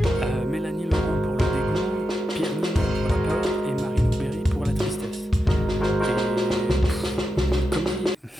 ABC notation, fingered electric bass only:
X:1
M:4/4
L:1/16
Q:"Swing 16ths" 1/4=88
K:Ab
V:1 name="Fingered electric bass" clef=bass
A,,,2 z3 A,,,2 z A,,,2 z6 | A,,,3 z4 B,,, z3 A,,, z4 | A,,,3 z4 C,, z3 C,,2 z3 |]